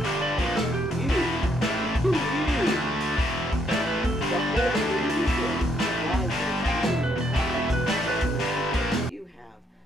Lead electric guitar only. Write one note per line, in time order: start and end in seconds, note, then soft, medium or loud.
0.05 0.22 G4 medium
0.22 0.38 D5 medium
0.38 0.56 B4 medium
0.56 0.73 A4 medium
0.74 0.90 G4 medium
0.90 1.93 E4 medium
3.69 3.87 D5 loud
3.87 4.05 B4 medium
4.04 4.22 A4 medium
4.22 4.39 G4 medium
4.39 4.57 D5 medium
4.57 4.75 B4 medium
4.75 4.93 A4 medium
4.93 5.10 G4 medium
5.09 6.11 E4 medium
6.68 6.84 G5 loud
6.87 7.03 E5 medium
7.03 7.21 B4 medium
7.21 7.37 D5 medium
7.39 7.55 G5 medium
7.54 7.71 E5 medium
7.73 7.89 B4 medium
7.89 8.06 D5 medium
8.07 9.08 B4 loud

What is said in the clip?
And you, you, the whole reason why there's really an imbalance and struggle is because you have